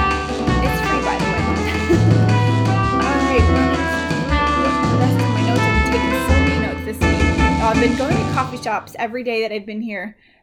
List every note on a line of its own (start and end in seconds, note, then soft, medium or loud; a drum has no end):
0.00 0.43 D2 medium
0.00 0.18 A3 medium
0.00 0.18 B3 medium
0.00 0.18 D4 medium
0.00 0.18 F#4 medium
0.00 0.27 G4 loud
0.11 high bongo medium
0.11 high conga soft
0.11 high timbale loud
0.11 long guiro medium
0.11 claves medium
0.11 maracas medium
0.28 0.35 A3 medium
0.28 0.35 B3 medium
0.28 0.35 D4 medium
0.28 0.35 G4 medium
0.28 high conga soft
0.28 high timbale medium
0.37 0.76 A3 medium
0.37 0.76 B3 medium
0.37 0.76 D4 medium
0.37 0.76 F#4 medium
0.47 1.32 B1 medium
0.47 0.68 F#4 medium
0.47 high bongo medium
0.47 low bongo medium
0.47 high conga medium
0.47 low timbale medium
0.47 short guiro medium
0.47 maracas medium
0.65 0.84 A4 medium
0.65 high conga medium
0.65 high timbale medium
0.65 short guiro medium
0.65 claves medium
0.65 maracas soft
0.83 0.93 G4 medium
0.83 high bongo medium
0.83 high conga soft
0.83 high timbale medium
0.83 long guiro medium
0.83 maracas medium
0.92 1.30 A3 medium
0.92 1.31 B3 medium
0.92 1.31 D4 medium
0.92 1.31 F4 medium
1.02 1.23 B4 medium
1.02 high conga soft
1.02 maracas medium
1.19 1.42 A4 medium
1.19 high bongo medium
1.19 high conga loud
1.19 high timbale medium
1.19 low timbale medium
1.19 short guiro medium
1.19 claves medium
1.19 maracas medium
1.37 1.88 E2 medium
1.37 1.57 G4 medium
1.37 high bongo loud
1.37 high conga soft
1.37 high timbale medium
1.37 short guiro medium
1.37 maracas soft
1.47 1.56 A3 medium
1.47 1.56 B3 medium
1.47 1.56 D4 medium
1.47 1.56 F4 medium
1.47 high bongo medium
1.56 2.08 A4 medium
1.56 high conga soft
1.56 high timbale medium
1.56 long guiro medium
1.56 maracas medium
1.74 high bongo medium
1.74 high conga soft
1.74 high timbale loud
1.74 claves medium
1.92 2.77 A1 medium
1.92 2.05 G#3 medium
1.92 2.05 B3 medium
1.92 2.05 D4 medium
1.92 2.05 F#4 medium
1.92 high conga medium
1.92 low timbale medium
1.92 short guiro medium
1.92 maracas medium
1.99 low bongo medium
2.10 2.29 G#3 medium
2.10 2.29 B3 medium
2.10 2.29 D4 medium
2.10 2.29 F#4 loud
2.10 low bongo loud
2.10 high conga medium
2.10 high timbale medium
2.10 short guiro medium
2.10 maracas soft
2.22 low bongo medium
2.29 2.64 B4 loud
2.29 high bongo medium
2.29 high conga soft
2.29 high timbale loud
2.29 long guiro medium
2.29 claves medium
2.29 maracas medium
2.47 2.79 G3 medium
2.47 2.79 B3 medium
2.47 2.79 C4 medium
2.47 2.79 E4 medium
2.47 high conga soft
2.47 high timbale medium
2.65 3.00 G4 medium
2.65 high bongo medium
2.65 high conga loud
2.65 high timbale medium
2.65 low timbale medium
2.65 short guiro medium
2.65 maracas medium
2.83 3.34 D2 medium
2.83 high conga soft
2.83 short guiro medium
2.83 maracas soft
2.92 3.01 G3 medium
2.92 3.01 B3 medium
2.92 3.01 C4 medium
2.92 3.02 E4 medium
3.01 3.77 F#4 loud
3.01 high bongo medium
3.01 high conga soft
3.01 high timbale loud
3.01 long guiro medium
3.01 claves medium
3.01 maracas medium
3.10 3.36 F#3 medium
3.10 3.36 B3 medium
3.10 3.36 C4 medium
3.10 3.36 E4 medium
3.20 high conga soft
3.20 high timbale medium
3.20 maracas medium
3.37 4.23 E2 medium
3.37 high bongo medium
3.37 low bongo medium
3.37 high conga medium
3.37 low timbale medium
3.37 short guiro medium
3.37 maracas medium
3.47 3.74 F#3 loud
3.47 3.74 B3 medium
3.47 3.74 C4 medium
3.47 3.75 E4 loud
3.56 high conga medium
3.56 high timbale medium
3.56 short guiro medium
3.56 claves medium
3.56 maracas soft
3.74 4.11 E4 loud
3.74 high bongo medium
3.74 high conga soft
3.74 high timbale medium
3.74 long guiro medium
3.74 maracas medium
3.92 4.24 F#3 medium
3.92 4.24 A3 medium
3.92 4.24 B3 medium
3.92 4.24 D4 medium
3.92 high conga soft
3.92 maracas medium
4.10 high bongo medium
4.10 high conga medium
4.10 high timbale medium
4.10 low timbale medium
4.10 short guiro medium
4.10 claves medium
4.10 maracas medium
4.28 4.79 D2 medium
4.28 4.98 D4 loud
4.28 high bongo soft
4.28 high conga soft
4.28 high timbale medium
4.28 short guiro medium
4.28 maracas soft
4.38 4.47 F#3 medium
4.38 4.47 A3 medium
4.38 4.47 B3 medium
4.38 4.47 D4 medium
4.47 high bongo medium
4.47 high conga soft
4.47 high timbale medium
4.47 long guiro medium
4.47 maracas medium
4.55 4.81 F#3 medium
4.55 4.81 B3 medium
4.55 4.81 C4 medium
4.55 4.81 E4 medium
4.65 high bongo soft
4.65 high conga soft
4.65 high timbale medium
4.65 claves medium
4.83 5.68 A1 medium
4.83 high bongo medium
4.83 low bongo medium
4.83 high conga medium
4.83 low timbale medium
4.83 short guiro medium
4.83 maracas medium
4.92 5.20 F#3 loud
4.92 5.20 B3 medium
4.92 5.20 C4 medium
4.92 5.20 D4 loud
5.01 high bongo soft
5.01 high conga medium
5.01 high timbale medium
5.01 short guiro medium
5.01 maracas soft
5.13 5.22 A#4 medium
5.19 5.56 B4 loud
5.19 high bongo medium
5.19 high conga soft
5.19 high timbale medium
5.19 long guiro medium
5.19 claves medium
5.19 maracas medium
5.37 5.70 G3 medium
5.37 5.70 B3 medium
5.37 5.70 C4 medium
5.37 5.70 E4 medium
5.37 high conga soft
5.37 high timbale medium
5.37 maracas medium
5.56 5.95 A4 loud
5.56 high bongo medium
5.56 high conga loud
5.56 high timbale medium
5.56 low timbale medium
5.56 short guiro medium
5.56 maracas medium
5.74 6.25 D2 medium
5.74 high conga soft
5.74 short guiro medium
5.74 maracas soft
5.83 5.92 G3 medium
5.83 5.92 B3 medium
5.83 5.92 C4 medium
5.83 5.93 E4 medium
5.92 6.13 B4 loud
5.92 high bongo medium
5.92 high conga soft
5.92 high timbale medium
5.92 long guiro medium
5.92 claves medium
5.92 maracas medium
6.01 6.27 F#3 medium
6.01 6.27 B3 medium
6.01 6.27 C4 medium
6.01 6.27 E4 medium
6.10 6.29 C5 medium
6.10 high conga soft
6.10 high timbale medium
6.28 6.62 E2 medium
6.28 6.63 A4 loud
6.28 high bongo medium
6.28 low bongo medium
6.28 high conga medium
6.28 low timbale medium
6.28 short guiro medium
6.28 maracas medium
6.38 6.65 F#3 medium
6.38 6.65 B3 medium
6.38 6.65 C4 medium
6.38 6.65 D4 medium
6.47 high conga medium
6.47 high timbale medium
6.47 short guiro medium
6.47 claves medium
6.47 maracas soft
7.01 7.15 E2 medium
7.01 7.13 B3 medium
7.01 7.14 D4 loud
7.01 7.13 E4 medium
7.01 7.11 A4 medium
7.01 low bongo medium
7.01 high conga medium
7.01 high timbale loud
7.01 long guiro loud
7.01 claves medium
7.01 maracas loud
7.19 7.33 E2 medium
7.19 7.31 B3 medium
7.19 7.31 D4 medium
7.19 7.31 E4 medium
7.19 7.29 A4 medium
7.19 low bongo medium
7.19 high conga loud
7.19 high timbale medium
7.19 long guiro loud
7.19 claves medium
7.19 maracas medium
7.38 7.51 D2 medium
7.38 7.50 A3 loud
7.38 7.50 C4 medium
7.38 7.50 D4 loud
7.38 7.48 A4 medium
7.38 low bongo loud
7.38 high conga medium
7.38 high timbale loud
7.38 long guiro medium
7.38 claves medium
7.38 maracas medium
7.74 7.88 D2 medium
7.74 7.86 A3 medium
7.74 7.86 C4 loud
7.74 7.86 D4 loud
7.74 7.84 A4 medium
7.74 low bongo medium
7.74 high conga medium
7.74 high timbale loud
7.74 long guiro medium
7.74 claves loud
7.74 maracas loud
8.10 8.27 G1 medium
8.10 8.28 F#3 medium
8.10 8.28 A3 medium
8.10 8.28 B3 medium
8.10 8.28 D4 medium
8.10 8.29 G4 medium
8.10 low bongo medium
8.10 low conga loud
8.10 low timbale loud
8.10 long guiro medium
8.10 claves medium
8.10 maracas medium